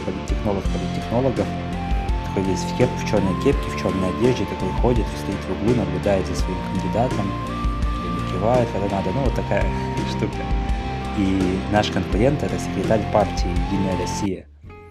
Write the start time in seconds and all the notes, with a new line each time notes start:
Already playing: D2 D3 F3 D4 F4 A4 C5 D5 F5
0.29 D2 F4 D5, kick, ride
0.63 F1 F2 C3 F3 C4 F4 C5 F5, kick, crash
0.68 A3 C4
1.00 F1 F2 C3 F3 A3 A4, crash
1.05 C4
1.19 C3 F3 A3 C4
1.24 F3
1.36 F1 F2 C3 F3 C5 F5, snare, crash
1.40 A3 C4
1.57 F3 A3 C4
1.72 F1 F2 C3 F3 G4 G5, muted overdriven electric guitar stroke, crash
1.89 C3 F3 C4, kick
1.94 F3 A3
2.08 F1 A4 A5, kick, crash
2.25 C3 F3 A3 C4
2.30 F3
2.43 F1 F2 C3 F3 C5, crash
2.48 A3 C4
2.80 F1 F2 C3 F3 A3 C4 A4, snare, crash
2.97 F3 A3 C4
3.15 C2 F2 C3 F3 A3 G4 C6, crash
3.19 C4
3.32 C3 F3
3.51 D2 D3 F3 A3 D4 C5 D5 C6, kick, crash
3.87 D3 F3 A3 D4 A4, crash
4.06 F3 A3 D4
4.22 D2 D3 F3 A3 D4 C5 A5, snare, crash
4.41 F3 A3 D4
4.59 C2 D3 A3 D4 G4, muted overdriven electric guitar stroke, crash
4.76 F3 A3 D4, kick
4.96 D2 A4, kick, crash
5.12 F3 A3 D4
5.31 D2 D3 F3 A3 D4 C5, crash
5.65 D2 D3 F3 A3 D4 A4, snare, crash
5.83 F3 A3 D4
6.03 D2 D3 F3 A3 D4 G4, crash
6.21 A3 D4
6.38 A#1 A#2 D3 F3 A#3 C5 A#5, kick, crash
6.42 D4
6.74 A#1 A#2 D3 F3 A#3 D4 A#4, crash
6.93 F3 A#3 D4
7.10 A#1 A#2 D3 F3 A#3 C5 C6, snare, crash
7.14 D4
7.28 F3 A#3 D4
7.46 A#1 A#2 F3 A#3 G4 D6, muted overdriven electric guitar stroke, crash
7.64 F3 A#3 D4, kick
7.82 A#1 A4 D6, kick, crash
8.01 F3 A#3 D4
8.17 A#1 A#2 D3 F3 A#3 C5, crash
8.21 D4
8.52 A#1 A#2 D3 F3 A#3 D4 A#4, snare, crash
8.56 A#5
8.71 F3 A#3 D4
8.88 D2 A#2 D3 F3 A#3 D4 G4, crash
9.07 F3 A#3
9.24 C2 C3 G3 A#3 C4 E4 G4 A#4 G5 A#5, kick, crash
9.59 C3 G3 A#3 C4 E4 G4, kick, crash
9.77 G3 A#3 C4 E4
9.95 C2 C3 G3 A#3 C4 E4 C5, snare, crash
10.15 G3 A#3 E4
10.31 A#1 C3 G3 C4 G4 G5, muted overdriven electric guitar stroke, crash
10.50 G3 A#3 C4 E4, kick
10.68 C2 A4, kick, crash
10.86 G3 A#3 C4 E4
11.04 C2 C3 G3 A#3 C4 E4 C5, crash
11.24 snare
11.39 C2 C3 G3 A#3 C4 E4 A4, snare, crash
11.56 G3 A#3 E4
11.74 E2 C3 G3 A#3 C4 E4 G4, crash
11.93 G3 C4
12.11 F1 F2 C3 F3 A3 C4 F4 A4 C5, kick, crash
12.15 F5
12.47 F1 F2 C3 F3 A3 C4 A4, crash
12.64 C3 F3 A3 C4
12.69 F3
12.83 F1 F2 C3 F3 A3 C4 C5, snare, crash
12.88 F5
13.02 F3 A3 C4
13.19 F1 F2 C3 F3 G4 G5, muted overdriven electric guitar stroke, crash
13.36 C3 F3 A3 C4, kick
13.56 F1 A4 A5, kick, crash
13.73 C3 F3 A3 C4
13.91 F1 F2 C3 F3 A3 C4 C5, crash
14.10 snare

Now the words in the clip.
политтехнолог политтехнологов, такой весь в, кеп, в черной кепке, в черной одежде, такой ходит, стоит в углу, наблюдает за своим кандидатом, как бы кивает, когда надо, ну вот такая штука. И наш конкурент это секретарь партии Единая Россия.